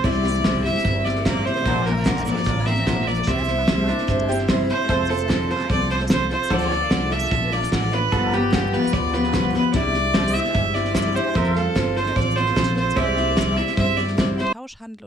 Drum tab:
HH |----p-------p---|----p-------p---|----p-------p---|----p-------p---|
SD |o-o-o-ooo-ooo-oo|o-o-o-ooo-ooo-o-|ooo-o-ooo-ooo-o-|o-o-o-ooo-ooo-o-|
BD |o---o---o---o---|o---o---o---o---|o---o---o---o---|o---o---o---o---|

HH |----p-------p---|----p-------p---|----p-------p---|----p-------p---|
SD |ooo-o-ooo-ooo-o-|o-o-o-ooo-ooo-o-|o-o-o-ooo-ooo-o-|o-o-o-ooo-ooo-o-|
BD |o---o---o---o---|o---o---o---o---|o---o---o---o---|o---o---o---o---|

HH |----p-------p---|
SD |o-o-o-ooo-ooo-o-|
BD |o---o---o---o---|